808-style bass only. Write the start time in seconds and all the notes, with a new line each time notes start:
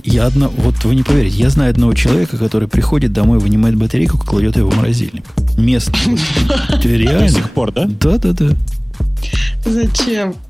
0.10 F#1
0.60 A#1
1.09 F#1
1.42 F#1
1.92 A#1
2.74 G#1
3.23 G#1
3.73 A#1
4.06 G#1
4.55 A#1
5.38 A#1
5.87 C#2
6.37 A#1
6.69 A#1
7.19 C2
8.02 F1
8.51 F1
9.00 F#1
9.33 F1
9.83 F#1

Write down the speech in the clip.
Я одно, вот вы не поверите, я знаю одного человека, который приходит домой, вынимает батарейку, кладет ее в морозильник. Местный. Реально. До сих пор, да? Да, да, да. Зачем?